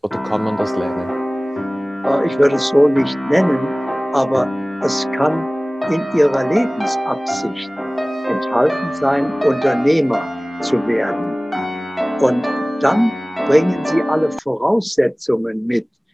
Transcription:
0.11 C2
0.58 C4 D#4 G4
1.09 C4 D#4 G4
1.56 G2
2.04 C4 D#4 G4
2.52 C4 D#4 G4
2.96 C2
3.39 C4 D#4 G4
3.87 C4 D#4 G4
4.34 G2
4.81 C4 D#4 G4
5.30 C4 D#4 G4
5.81 C2 D#5
6.33 C4 D#4 G4
6.56 F5
6.80 C4 D#4 G4 G5
7.28 G2 F5
7.77 C4 D#4 G4
7.98 D#5
8.24 C4 D#4 G4 C5
8.66 D5 D#5
8.72 F2
9.19 G#3 D4 F4
9.41 D#5
9.62 G5
9.66 G#3 D4 F4 F5
10.13 F2 F5
10.60 G#3 D4 F4
11.07 G#3 D4 F4
11.52 F#2 F#5
11.97 A3 C4 D4 E5
12.44 A3 C4 D4 D5
12.89 F#2 F#5
13.36 A3 C4 D4 E5
13.85 A3 C4 D4 D5

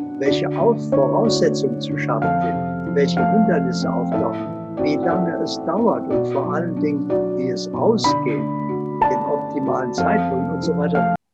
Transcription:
Already playing: B2 F#3 D4 F#4 B4 F#5
0.26 D3 F#4 D5
0.60 A3
0.92 D3 E4 C#5
1.24 A3 F#4 D5
1.89 D3
2.22 F2 A4 F5
2.54 C3
2.86 F3
3.17 A3 A4 F5
3.82 C4
4.12 A2 A4 E5
4.46 E3
4.77 C4 F#4 D5
5.03 F#5
5.10 E4 A4 E5
5.77 C4
6.10 B2 F#4 D5
6.43 F#3
6.77 D4
7.09 F#3 F#4 D5
7.73 B2
8.04 D3 D5 B5
8.38 A3
8.69 F#4
9.01 A4 D5 A5
9.66 F#4
9.97 F2 A4 F5
10.30 C3
10.63 F3
10.95 A3 A4 F5

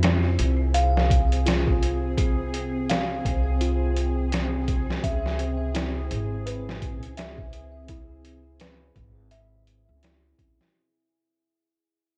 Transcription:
Already playing: F2 C4 G#4
0.03 C4, snare, closed hi-hat
0.39 C2, closed hi-hat
0.74 F5, closed hi-hat
0.97 snare
1.10 kick, closed hi-hat
1.32 closed hi-hat
1.46 F4, snare, closed hi-hat
1.67 kick
1.83 closed hi-hat
2.18 C4, kick, closed hi-hat
2.54 closed hi-hat
2.89 F5, snare, closed hi-hat
3.25 C2, kick, closed hi-hat
3.61 F4, closed hi-hat
3.97 closed hi-hat
4.32 C4, snare, closed hi-hat
4.68 kick, closed hi-hat
4.90 snare
5.04 C#2 E5, kick, closed hi-hat
5.26 snare
5.40 closed hi-hat
5.75 E4, snare, closed hi-hat
6.11 G#1, closed hi-hat
6.46 B4, closed hi-hat
6.69 snare
6.82 kick, closed hi-hat
7.03 C#2, closed hi-hat
7.18 E5, snare, closed hi-hat
7.38 kick
7.53 closed hi-hat
7.88 E4, kick, closed hi-hat
8.25 closed hi-hat
8.60 B4, snare, closed hi-hat
8.96 G#1, kick, closed hi-hat
9.31 E5, closed hi-hat
9.67 closed hi-hat
9.89 C#2
10.03 E4, snare, closed hi-hat
10.39 C#2, kick, closed hi-hat
10.61 snare

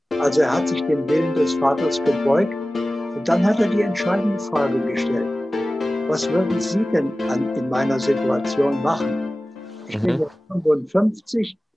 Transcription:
0.11 C4 F4 A4 D5
0.53 C4 F4 A4 D5
1.08 C4 F4 A4 C5
1.36 C4 F4 A4 C5
1.77 C4 F4 A4 D5
2.05 A#3 F4 A4 D5
2.75 A#3 F4 A4 D5
3.30 A#3 F4 A4 D5
3.58 A#3 F4 A4 D5
4.00 A#3 F4 A4 D5
4.55 A#3 E4 G4 C5
4.97 A#3 E4 G4 C5
5.53 A#3 E4 G4 A4
5.80 A#3 E4 G4 C5
6.22 A#3 E4 G4 C5
6.50 A3 E4 F4 C5
7.19 A3 E4 F4 C5
7.74 A3 E4 F4 C5
8.02 A3 E4 F4 C5
8.17 F5
8.44 A3 E4 F4 C5 G5
8.72 A5
9.00 A3 D4 F4 C5

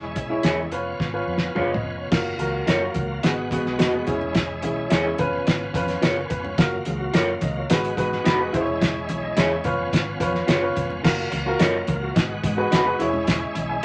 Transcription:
Already playing: E1 G#3 C#4 E4 G#4 C#5
0.16 B1, kick, closed hi-hat
0.30 E4 G#4 C#5
0.43 E2 E4 G#4 C#5, snare, closed hi-hat
0.71 F1 B3 F4 B4 C#5, closed hi-hat
1.00 G#1, kick, snare
1.13 F4 B4 C#5
1.27 F2
1.38 snare
1.55 F#1 F4 B4 C#5 F5, mid tom
1.70 D#5
1.74 floor tom
1.83 F1
1.98 C#5
2.11 F#1 F#3 A#3 F4 F#4 A#4, kick, snare, crash
2.38 C#2 F4 F#4 A#4, closed hi-hat, high conga
2.67 F#2 F4 A#4 C#5, snare, closed hi-hat, muted conga
2.81 F4 F#4 A#4
2.94 C#2, kick, closed hi-hat, high conga, low conga
3.23 G#1 G#3 B3 F#4 G#4, snare, closed hi-hat
3.51 B3 F#4 G#4, kick, closed hi-hat, high conga
3.66 B1, snare
3.79 F1 F#4 B4 D#5, snare, closed hi-hat
3.93 B3 F#4 G#4
4.06 E1 C#4 E4 G#4, kick, closed hi-hat, muted conga
4.21 low conga
4.35 kick, snare, closed hi-hat
4.62 B1 C#4 E4 G#4, closed hi-hat, high conga
4.90 E2 E4 G#4 C#5, snare, closed hi-hat, muted conga
5.04 C#4 E4 G#4
5.18 F1 B3 C#4 F4 B4, kick, closed hi-hat, muted conga, high conga, low conga
5.47 G#1, snare, closed hi-hat
5.74 F2 C#4 F4 B4, kick, closed hi-hat, high conga
5.88 snare, closed hi-hat
6.02 F#1 F4 A#4 B4 C#5, snare, closed hi-hat
6.30 F1 B4, kick, closed hi-hat
6.43 C#5, low conga
6.58 F#1 F#3 A#3 F4 F#4 A#4, kick, snare, closed hi-hat
6.85 C#2 G#4, closed hi-hat, muted conga, high conga
7.00 F#4
7.13 F#2 F4 A#4 C#5, snare, closed hi-hat
7.29 C#5
7.41 C#2 D#5, kick, closed hi-hat, muted conga, high conga, low conga
7.56 C#5
7.69 G#1 G#3 B3 F#4 G#4 B4, snare, closed hi-hat, muted conga
7.85 closed hi-hat
7.97 G#2 F#4 G#4 B4, kick, closed hi-hat, muted conga, high conga
8.12 snare
8.24 F1 D#4 F#4 B4, snare, closed hi-hat
8.39 F#4 G#4 B4
8.53 E1 G#3 C#4 E4 G#4 C5, kick, closed hi-hat
8.61 C#5
8.67 low conga
8.82 kick, snare, closed hi-hat
9.09 B1 C#5, closed hi-hat, muted conga, high conga
9.24 D#5
9.36 E2 E4 G#4 C#5 E5, snare, closed hi-hat
9.52 C#5
9.64 F1 B3 C#4 F4 B4 C#5, kick, closed hi-hat, muted conga, high conga, low conga
9.93 G#1, kick, snare, closed hi-hat, muted conga, low conga
10.20 F2 F4 B4 C#5, kick, closed hi-hat, muted conga, high conga
10.35 snare
10.47 F#1 F4 B4 C#5, snare, closed hi-hat
10.62 F4 B4 C#5
10.76 F1, kick, closed hi-hat, muted conga, high conga
10.90 low conga
11.03 F#1 F#3 A#3 F4 F#4 A#4, kick, snare, crash
11.31 C#2, closed hi-hat, high conga
11.46 F4 F#4 A#4
11.59 F#2 F4 A#4 C#5 D#5, snare, closed hi-hat
11.74 C#5
11.87 C#2 A#4, kick, closed hi-hat, high conga, low conga
12.02 F#4
12.14 G#1 G#3 B3 F#4, kick, snare, closed hi-hat
12.43 G#2, kick, closed hi-hat, high conga
12.57 F#4 G#4 B4
12.71 F1 D#4 F#4 B4, snare, closed hi-hat, muted conga
12.85 F#4 G#4 B4
12.99 E1 C#4 E4 G#4 C#5, closed hi-hat, high conga
13.14 low conga
13.27 kick, snare, closed hi-hat, muted conga
13.55 B1, closed hi-hat, high conga
13.69 G#5

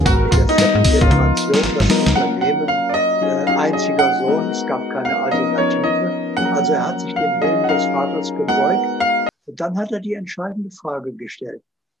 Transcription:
0.05 G#1 G#3 B3 F#4 A#4, kick, closed hi-hat, tambourine
0.31 G#1 F4, kick, closed hi-hat, tambourine
0.49 D#4, closed hi-hat
0.58 G#2, snare, closed hi-hat, tambourine
0.75 G#2
0.84 B3 F#4 A#4, kick, open hi-hat, tambourine
1.01 G#1 F4, kick, closed hi-hat
1.11 C#2 F3 B3 D#4 A#4, closed hi-hat
1.37 closed hi-hat, tambourine
1.54 snare, closed hi-hat
1.63 G#1, snare, closed hi-hat
1.80 G#1, snare
1.89 F3 B3 D#4 F4 A#4, snare, open hi-hat
2.06 C#2, snare, closed hi-hat
2.15 F#3 A#3 C#4 F4 A#4 F#5
2.41 F#5
2.68 F5
2.89 D5
2.94 D#5
3.21 F#3 C#4 D#4 F4 G#4
3.47 F#3 C#4 D#4 F4 G4 F5
3.56 G#4
3.73 D#5
3.99 F#5
4.27 G#3 B3 D#4 F#4 A#4
5.05 F5
5.31 F3 B3 C#4 D#4 A#4 D#5
5.58 F3 B3 C#4 D#4 A#4 C#5
5.84 D#5
6.37 F3 F#3 A#3 C#4 G#4 F#5
6.45 A#4
7.16 F5
7.42 F#3 C#4 D#4 F4 G#4 D#5
7.64 F#5
7.69 F#3 C#4 D#4 F4 A#4 F5
8.48 G#3 B3 D#4 F#4 A#4 F#5
9.00 F5

